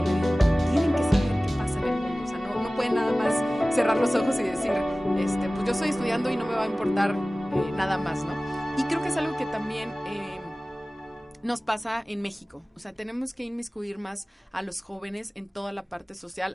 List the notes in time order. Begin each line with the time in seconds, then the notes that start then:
Already playing: E2 E3 G3 B3 D4 F#4 B4 D5
0.04 G3 D4 F#4, closed hi-hat
0.22 B3 B4, closed hi-hat
0.39 E2 D4 D5, kick, closed hi-hat
0.59 closed hi-hat
0.76 E4 E5, closed hi-hat
0.94 D4 D5
1.11 G2 B3 B4, kick, snare, closed hi-hat
1.48 C#2, closed hi-hat
1.83 A3 B3 B4
2.55 A3 A4
2.91 A3 D4 F#4
3.08 B3 B4
3.26 D4 D5
3.61 E4 E5
3.79 D4 D5
3.97 B3 B4
4.15 C#4 C#5
4.61 E5
4.69 E3 G3 B3 D4 D5
5.05 G3 D4 F#4
6.83 G3 D4 F#4
7.51 D2 D3 D4 F#4 A4 A5
7.58 A4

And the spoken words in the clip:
le digo tienen que saber qué pasa en el mundo o sea no no pueden nada más cerrar los ojos y decir este pues yo estoy estudiando y no me va a importar eh, nada más no y creo que es algo que también eh, nos pasa en México. O sea, tenemos que inmiscuir más a los jóvenes en toda la parte social.